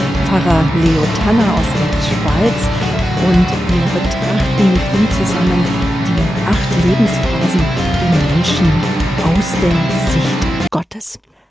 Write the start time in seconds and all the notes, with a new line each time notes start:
Already playing: C#2 A2 E3 A3 C#4 C#5
0.14 C#2 A2 E3 A3, kick, snare
0.31 C#2 A2 E3 A3
0.50 C#2 A2 E3 A3, kick, mid tom
0.68 C#2 A2 E3 A3, floor tom
0.85 D1 D2 A2 D3 B3 B4, kick, crash
1.03 D2 A2 D3 A3 A4, snare
1.21 D1 D2 A2 D3, kick, open hi-hat
1.38 D1 D2 A2 D3, snare
1.57 D1 D2 A2 D3 C4 C5, kick, open hi-hat
1.74 D2 A2 D3 D4 D5, snare
1.91 D1 D2 A2 D3, kick, open hi-hat
2.10 A1 D2 A2 D3, snare
2.28 D1 D2 A2 D3 D4 D5, kick, open hi-hat
2.45 D1 D2 A2 D3, snare
2.63 D1 D2 A2 D3, kick, open hi-hat
2.80 D1 D2 A2 D3 F#4 F#5, snare
2.93 E5
2.98 D1 D2 A2 D3, kick, open hi-hat
3.02 F#4 F#5
3.16 D1 D2 A2 D3, snare
3.33 D1 D2 A2 D3, kick, open hi-hat
3.50 D1 D2 A2 D3, snare
3.68 C2 C3 G3 C4, kick, open hi-hat
3.73 C5
3.86 C3 G3 C4 D4, snare
3.91 D5
4.04 C2 C3 G3 C4 E4 E5, kick, open hi-hat
4.21 C2 C3 G3 C4, snare
4.39 C2 C3 G3 C4 C5, kick, open hi-hat
4.56 C3 G3 C4, snare
4.75 C2 C3 G3 C4 D4 D5, kick, open hi-hat
4.92 G#1 C3 G3 C4, snare
4.97 C5
5.10 A1 A2 E3 A3 C#4 C#5, kick, open hi-hat
5.27 A1 A2 E3 A3, snare
5.46 A1 A2 E3 A3, kick, open hi-hat
5.63 A1 A2 E3 A3, snare
5.81 A1 A2 E3 A3, kick, snare
5.99 A1 A2 E3 A3
6.17 A1 A2 E3 A3, kick, snare
6.35 A1 A2 E3 A3, snare
6.52 C2 C3 G3 C4, kick, crash
6.70 C2 C3 G3 C4, snare
6.79 kick
6.88 C2 C3 G3 C4 E4 E5, kick, crash
7.05 C2 C3 G3 C4, snare
7.23 C3 G3 C4 C5, kick, crash
7.40 C3 G3 C4 D4 D5, snare
7.58 C2 C3 G3 C4 E4 E5, kick, crash
7.76 F1 F2 C3 F3 F4 F5, snare
7.85 kick
7.93 F1 F2 C3 F3, kick, crash
8.11 F1 F2 C3 F3 D4, snare
8.15 D5
8.21 kick
8.29 F1 F2 C3 F3 C4 C5, kick, crash
8.46 F1 F2 C3 F3 D4, snare
8.50 D5
8.64 G1 G2 D3 G3, kick, crash
8.82 G2 D3 G3, snare
9.00 B1 G2 D3 G3, kick, crash
9.18 G2 D3 G3, snare
9.27 kick
9.35 C2 C3 G3 C4, kick, crash
9.53 C2 C3 G3 C4, snare
9.62 kick
9.71 C2 C3 G3 C4 E4 E5, kick, crash
9.89 C2 C3 G3 C4, snare
10.06 C3 G3 C4 C5, kick, crash
10.24 C3 G3 C4 D4 D5, snare
10.42 E1 C3 G3 C4 E4 E5, kick, crash
10.60 F1 F2 C3 F3 F4 F5, snare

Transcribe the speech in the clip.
Pfarrer Leo Tanner aus der Schweiz und wir betrachten mit ihm zusammen die acht Lebensphasen den Menschen aus der Sicht Gottes.